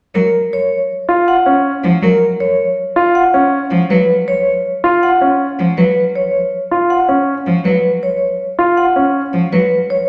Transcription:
0.15 0.29 F#3 medium
0.15 0.39 A#4 medium
0.53 0.77 C#5 medium
1.09 1.33 F4 soft
1.28 1.52 F#5 medium
1.46 1.71 C#4 soft
1.84 1.98 F3 medium
2.02 2.16 F#3 medium
2.02 2.27 A#4 medium
2.40 2.65 C#5 medium
2.96 3.21 F4 medium
3.15 3.39 F#5 medium
3.34 3.58 C#4 soft
3.71 3.85 F3 medium
3.90 4.04 F#3 medium
3.90 4.15 B4 medium
4.28 4.52 C#5 medium
4.84 5.08 F4 medium
5.03 5.27 F#5 medium
5.21 5.46 C#4 soft
5.59 5.73 F3 medium
5.78 5.92 F#3 medium
5.78 6.02 B4 medium
6.16 6.40 C#5 soft
6.71 6.96 F4 soft
6.90 7.14 F#5 medium
7.09 7.33 C#4 soft
7.47 7.60 F3 medium
7.65 7.79 F#3 medium
7.65 7.89 B4 medium
8.03 8.27 C#5 soft
8.59 8.83 F4 soft
8.77 9.02 F#5 medium
8.96 9.21 C#4 soft
9.33 9.48 F3 medium
9.52 9.66 F#3 medium
9.52 9.77 B4 medium
9.90 10.08 C#5 medium

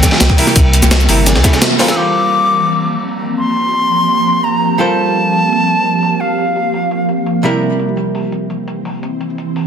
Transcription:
0.00 0.35 C3 medium
0.00 1.93 E3 medium
0.00 0.36 G3 medium
0.00 1.93 A#3 medium
0.00 1.93 C4 medium
0.00 0.36 E4 medium
0.00 0.37 A#4 medium
0.00 1.58 G5 loud
0.00 kick medium
0.00 snare loud
0.00 closed hi-hat medium
0.00 ride medium
0.00 cabasa medium
0.11 snare soft
0.11 snare loud
0.11 ride medium
0.20 0.29 C2 loud
0.20 snare loud
0.20 closed hi-hat loud
0.20 ride medium
0.20 cabasa medium
0.30 kick loud
0.30 snare soft
0.37 1.06 C3 medium
0.37 1.07 G3 medium
0.37 1.07 E4 medium
0.37 1.07 A#4 medium
0.37 open hi-hat medium
0.37 ride medium
0.47 snare soft
0.47 cabasa soft
0.56 0.81 C2 loud
0.56 kick loud
0.56 closed hi-hat loud
0.56 ride medium
0.56 cabasa medium
0.73 closed hi-hat medium
0.73 ride medium
0.82 1.07 C2 loud
0.82 snare soft
0.82 cabasa medium
0.91 snare loud
0.91 closed hi-hat loud
0.91 ride medium
0.91 cabasa soft
0.99 ride soft
0.99 cabasa soft
1.08 1.37 G1 medium
1.08 1.42 C3 medium
1.08 1.42 G3 medium
1.08 1.42 E4 medium
1.08 1.43 A#4 medium
1.08 open hi-hat medium
1.08 ride medium
1.08 cabasa soft
1.26 snare loud
1.26 closed hi-hat medium
1.26 ride medium
1.26 cabasa soft
1.35 1.43 C2 loud
1.35 snare loud
1.35 snare medium
1.35 ride medium
1.43 1.77 C3 medium
1.43 1.77 G3 medium
1.43 1.77 E4 medium
1.43 1.78 A4 medium
1.43 kick loud
1.43 snare loud
1.43 closed hi-hat medium
1.43 ride medium
1.43 cabasa medium
1.53 snare loud
1.53 ride medium
1.53 cabasa soft
1.62 snare loud
1.62 closed hi-hat medium
1.62 cabasa medium
1.79 1.94 G3 medium
1.79 1.95 F4 medium
1.79 2.15 A4 medium
1.79 1.96 A#4 medium
1.79 1.97 C5 loud
1.79 snare loud
1.79 snare soft
1.79 open hi-hat medium
1.79 ride medium
1.88 1.98 E6 medium
1.88 snare loud
1.88 ride medium
1.88 cabasa soft
1.96 7.40 F3 medium
1.96 4.77 G3 medium
1.96 7.40 A#3 medium
1.96 7.40 C4 medium
1.96 4.77 F4 medium
1.96 4.77 G4 medium
1.96 7.40 G4 medium
1.96 4.78 A#4 medium
1.96 4.78 C5 medium
1.96 4.76 A#5 medium
1.96 3.03 D6 loud
2.32 closed hi-hat medium
2.50 open hi-hat medium
2.68 closed hi-hat medium
2.85 closed hi-hat medium
3.03 closed hi-hat medium
3.21 open hi-hat medium
3.38 4.45 C6 loud
3.38 closed hi-hat medium
3.56 closed hi-hat medium
3.65 cabasa soft
3.73 closed hi-hat medium
3.73 cabasa soft
3.91 open hi-hat medium
4.09 closed hi-hat medium
4.26 closed hi-hat medium
4.44 4.81 A#5 medium
4.44 closed hi-hat medium
4.62 open hi-hat medium
4.78 7.41 G3 medium
4.78 7.42 F4 medium
4.78 7.42 A4 medium
4.78 7.42 A#4 medium
4.78 7.43 C5 medium
4.78 6.22 A5 loud
4.78 closed hi-hat medium
5.15 closed hi-hat medium
5.32 open hi-hat medium
5.50 closed hi-hat medium
5.68 closed hi-hat medium
5.68 cabasa soft
5.85 closed hi-hat medium
6.03 open hi-hat medium
6.20 7.44 F5 medium
6.20 closed hi-hat medium
6.38 closed hi-hat medium
6.47 cabasa medium
6.56 closed hi-hat medium
6.56 cabasa soft
6.74 open hi-hat medium
6.91 closed hi-hat medium
6.91 cabasa soft
7.09 closed hi-hat medium
7.09 cabasa medium
7.26 closed hi-hat medium
7.26 cabasa soft
7.43 9.67 C3 medium
7.43 9.67 E3 medium
7.43 9.67 G3 medium
7.43 9.67 C4 medium
7.43 9.67 E4 medium
7.43 9.67 A#4 medium
7.43 open hi-hat medium
7.62 closed hi-hat medium
7.62 cabasa soft
7.79 closed hi-hat medium
7.89 cabasa medium
7.97 closed hi-hat medium
7.97 cabasa soft
8.15 open hi-hat medium
8.15 cabasa soft
8.32 closed hi-hat medium
8.32 cabasa soft
8.50 closed hi-hat medium
8.50 cabasa medium
8.68 closed hi-hat medium
8.68 cabasa soft
8.85 open hi-hat medium
8.94 cabasa soft
9.03 closed hi-hat medium
9.03 cabasa soft
9.21 closed hi-hat medium
9.30 cabasa medium
9.38 closed hi-hat medium
9.38 cabasa soft
9.56 open hi-hat medium
9.56 cabasa soft

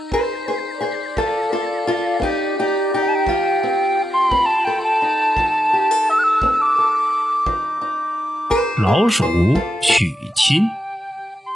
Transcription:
0.00 1.18 D#4 soft
0.11 0.75 C4 medium
0.11 0.18 G#4 medium
0.11 0.47 C5 medium
0.11 kick medium
0.48 0.53 G#4 medium
0.48 0.80 C5 medium
0.81 0.87 G#4 medium
0.81 1.17 C5 medium
1.17 1.80 F3 medium
1.17 1.51 F4 medium
1.17 1.51 A4 medium
1.17 kick medium
1.52 1.86 F4 medium
1.52 1.87 A4 medium
1.87 2.22 F4 medium
1.87 2.23 A4 medium
2.20 2.84 C4 medium
2.20 2.57 D#4 medium
2.20 2.57 G4 medium
2.20 kick medium
2.59 2.93 D#4 medium
2.59 2.93 G4 medium
2.94 3.28 D#4 medium
2.94 3.98 G4 medium
3.26 3.89 F3 medium
3.26 5.02 F4 medium
3.26 kick medium
3.63 4.31 C4 soft
4.31 4.95 C4 medium
4.31 kick medium
4.67 5.38 A4 medium
5.02 7.47 D#4 soft
5.37 6.00 F3 medium
5.37 5.73 A4 medium
5.37 kick medium
5.73 5.91 G4 soft
5.91 6.77 A4 soft
6.42 7.05 C4 medium
6.42 kick medium
6.79 7.50 A4 soft
7.46 8.09 F3 medium
7.46 7.81 D#4 soft
7.46 kick medium
7.81 9.54 D#4 medium
8.50 9.13 C4 medium
8.50 8.56 G#4 medium
8.50 8.86 C5 medium
8.50 kick medium
8.87 8.92 G#4 medium
8.87 9.21 C5 medium
9.22 9.27 G#4 medium
9.22 9.56 C5 medium
9.55 9.98 F3 medium
9.55 9.88 F4 medium
9.55 9.88 A4 medium
9.55 kick medium
9.89 9.98 F4 medium
9.89 9.98 A4 medium

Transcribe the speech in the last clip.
老鼠娶亲。